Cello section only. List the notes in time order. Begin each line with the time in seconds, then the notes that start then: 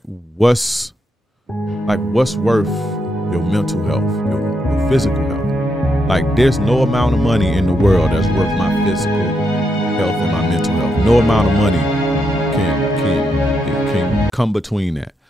1.49 G#2
2.28 G#2
3.07 G#2
3.86 G#2
4.64 C#3
5.44 C#3
6.22 C#3
7.01 C#3
7.81 G#2
8.59 G#2
9.38 G#2
10.17 G#2
10.96 C#3
11.75 C#3
12.54 C#3
13.33 C#3
14.12 G#2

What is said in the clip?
What's like what's worth your mental health, your your physical health? Like there's no amount of money in the world that's worth my physical health and my mental health. No amount of money can can it can come between that.